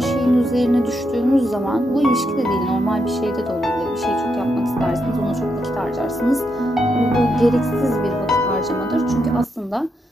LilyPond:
\new Staff \with { instrumentName = "Grand piano" } { \time 3/4 \key e \major \tempo 4 = 76 << { cis''2 r8 cis'''8 | b''4. a''8 gis''4 | e''2 r8 fis''8 | \key gis \phrygian gis''4. b''4. | } \\ { e,16 gis16 cis'16 gis'16 cis'16 gis'16 cis'16 gis'16 cis'16 gis16 e16 gis16 | e,16 b16 e'16 gis'16 b'16 e''16 b'16 gis'16 e'16 b16 b,16 b16 | gis,,16 b16 e'16 gis'16 b'16 gis'16 e'16 b'16 gis'16 b16 gis,16 b16 | gis,,16 b16 dis'16 gis'16 b'16 dis''16 b'16 gis'16 dis'16 b16 dis,16 b16 | } >> }